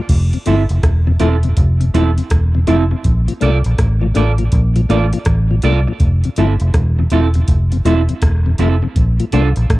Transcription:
0.09 fingered electric bass F1, kick, closed hi-hat, crash
0.33 tonewheel organ F2 C3, closed hi-hat
0.46 fingered electric bass G1, tonewheel organ F3 A3 E4, clean electric guitar C4 E4 A4, closed hi-hat
0.69 fingered electric bass F1, closed hi-hat
0.83 fingered electric bass E1, kick, cross-stick, closed hi-hat
1.07 tonewheel organ F2 C3, muted clean electric guitar stroke
1.20 fingered electric bass E1, tonewheel organ F3 A3 E4, clean electric guitar C4 E4 A4, closed hi-hat
1.43 tonewheel organ F2 C3, closed hi-hat
1.57 fingered electric bass F1, kick, closed hi-hat
1.81 tonewheel organ F2 C3, closed hi-hat
1.94 fingered electric bass E1, tonewheel organ F3 A3 E4, clean electric guitar C4 E4 A4, closed hi-hat
2.18 tonewheel organ F2 C3, closed hi-hat
2.30 fingered electric bass E1, kick, cross-stick, closed hi-hat
2.55 tonewheel organ F2 C3
2.67 fingered electric bass F1, tonewheel organ F3 A3 E4, clean electric guitar C4 E4 A4, closed hi-hat
2.91 tonewheel organ F2 C3, muted clean electric guitar stroke
3.04 fingered electric bass A#1, kick, closed hi-hat
3.28 tonewheel organ A#2 F3, closed hi-hat
3.40 fingered electric bass C2, tonewheel organ A3 A#3 D4, clean electric guitar F4 A4 D5, closed hi-hat
3.64 fingered electric bass A#1, closed hi-hat
3.78 fingered electric bass A1, kick, cross-stick, closed hi-hat
4.01 tonewheel organ A#2 F3, muted clean electric guitar stroke
4.14 fingered electric bass A1, tonewheel organ A3 A#3 D4, clean electric guitar F4 A4 D5, closed hi-hat
4.38 tonewheel organ A#2 F3, closed hi-hat
4.52 fingered electric bass A#1, kick, closed hi-hat
4.76 tonewheel organ A#2 F3, closed hi-hat
4.89 fingered electric bass A1, tonewheel organ A3 A#3 D4, clean electric guitar F4 A4 D5, closed hi-hat
5.13 tonewheel organ A#2 F3, closed hi-hat
5.25 fingered electric bass A1, kick, cross-stick, closed hi-hat
5.51 tonewheel organ A#2 F3
5.62 fingered electric bass C2, tonewheel organ A3 A#3 D4, clean electric guitar F4 A4 D5, closed hi-hat
5.88 tonewheel organ A#2 F3, muted clean electric guitar stroke
6.00 fingered electric bass F1, kick, closed hi-hat
6.24 tonewheel organ F2 C3, closed hi-hat
6.36 fingered electric bass G1, tonewheel organ F3 A3 E4, clean electric guitar C4 E4 A4, closed hi-hat
6.60 fingered electric bass F1, closed hi-hat
6.74 fingered electric bass E1, kick, cross-stick, closed hi-hat
6.99 tonewheel organ F2 C3, muted clean electric guitar stroke
7.10 fingered electric bass E1, tonewheel organ F3 A3 E4, clean electric guitar C4 E4 A4, closed hi-hat
7.34 tonewheel organ F2 C3, closed hi-hat
7.48 fingered electric bass F1, kick, closed hi-hat
7.72 tonewheel organ F2 C3, closed hi-hat
7.85 fingered electric bass E1, tonewheel organ F3 A3 E4, clean electric guitar C4 E4 A4, closed hi-hat
8.09 tonewheel organ F2 C3, closed hi-hat
8.22 fingered electric bass E1, kick, cross-stick, closed hi-hat
8.46 tonewheel organ F2 C3
8.58 fingered electric bass F1, tonewheel organ F3 A3 E4, clean electric guitar C4 E4 A4, closed hi-hat
8.82 tonewheel organ F2 C3, muted clean electric guitar stroke
8.96 fingered electric bass A#1, kick, closed hi-hat
9.20 tonewheel organ A#2 F3, closed hi-hat
9.32 fingered electric bass C2, tonewheel organ A3 A#3 D4, clean electric guitar D4 F4 A4, closed hi-hat
9.56 fingered electric bass A#1, closed hi-hat
9.70 fingered electric bass A1, kick, cross-stick, closed hi-hat

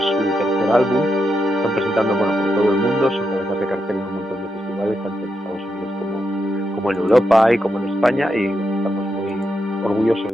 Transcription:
Already playing: synth drone G3 D4, ambient pad D4 G4 A#4, synth texture G4 G5
3.08 synth drone G3 D4

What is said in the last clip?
su tercer álbum, están presentando bueno por todo el mundo, son cabezas de cartel en un montón de festivales, tanto en Estados Unidos como, como en Europa y como en España, y bueno, estamos muy orgullosos